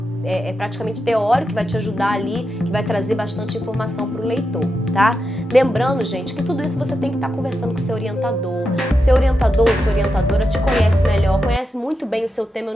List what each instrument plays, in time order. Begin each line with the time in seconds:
Already playing: ambient pad A#2 F3 D4 G4
0.34 closed hi-hat
0.59 closed hi-hat
0.65 closed hi-hat
0.72 closed hi-hat
0.78 closed hi-hat
0.84 ambient pad A2, synth arpeggio sound F3, closed hi-hat
0.97 synth arpeggio sound C4
1.09 synth arpeggio sound C4, closed hi-hat
1.31 ambient pad A4
1.35 synth arpeggio sound F3
1.46 synth arpeggio sound F3, ambient pad C4, closed hi-hat
1.60 synth arpeggio sound F3
1.72 synth arpeggio sound C3, closed hi-hat
1.85 synth arpeggio sound F3
1.98 synth arpeggio sound C4, closed hi-hat
2.10 synth arpeggio sound C4
2.23 synth arpeggio sound C4
2.35 synth arpeggio sound F3, closed hi-hat
2.61 synth arpeggio sound F3, closed hi-hat
2.73 synth arpeggio sound C3
2.86 synth arpeggio sound F3, closed hi-hat
2.99 synth arpeggio sound C4
3.11 synth arpeggio sound C4, closed hi-hat
3.36 synth arpeggio sound F3
3.49 synth arpeggio sound F3, closed hi-hat
3.61 synth arpeggio sound F3
3.74 synth arpeggio sound C3, closed hi-hat
3.87 synth arpeggio sound F3
3.99 synth arpeggio sound C4, closed hi-hat
4.12 synth arpeggio sound C4
4.24 synth arpeggio sound C4
4.37 synth arpeggio sound F3, closed hi-hat
4.62 synth arpeggio sound F3, closed hi-hat
4.75 synth arpeggio sound C3
4.87 synth arpeggio sound F3, closed hi-hat
5.00 synth arpeggio sound C4
5.13 synth arpeggio sound C4, closed hi-hat
5.38 synth arpeggio sound F3
5.50 synth arpeggio sound F3, closed hi-hat
5.63 synth arpeggio sound F3
5.76 synth arpeggio sound C3, closed hi-hat
5.88 synth arpeggio sound F3
6.01 synth arpeggio sound C4, closed hi-hat
6.14 synth arpeggio sound C4
6.26 synth arpeggio sound C4
6.39 synth arpeggio sound F3, closed hi-hat
6.64 synth arpeggio sound F3, closed hi-hat
6.77 synth arpeggio sound C3
6.89 synth arpeggio sound F3, closed hi-hat
7.02 synth arpeggio sound C4
7.14 synth arpeggio sound C4
7.40 synth arpeggio sound F3
7.52 synth arpeggio sound F3, closed hi-hat
7.65 synth arpeggio sound F3
7.78 synth arpeggio sound C3, closed hi-hat
8.15 soft synth lead C5
8.66 high tom
8.78 snare
8.91 fm bass C2, ambient pad D3, soft synth lead D5, kick, closed hi-hat
9.16 kick, cross-stick, closed hi-hat
9.21 ambient pad G3
9.41 kick
9.54 closed hi-hat
9.66 cross-stick, snare, mid tom
9.79 kick, closed hi-hat
9.92 soft synth lead D5
10.04 kick, cross-stick, closed hi-hat
10.17 mid tom
10.27 ambient pad G4, kick
10.42 soft synth lead E5, closed hi-hat
10.55 kick, cross-stick
10.67 snare, closed hi-hat
10.72 snare
10.76 snare
10.80 fm bass F2
10.93 soft synth lead D5, kick, closed hi-hat
11.05 cross-stick
11.18 kick, closed hi-hat
11.43 kick, cross-stick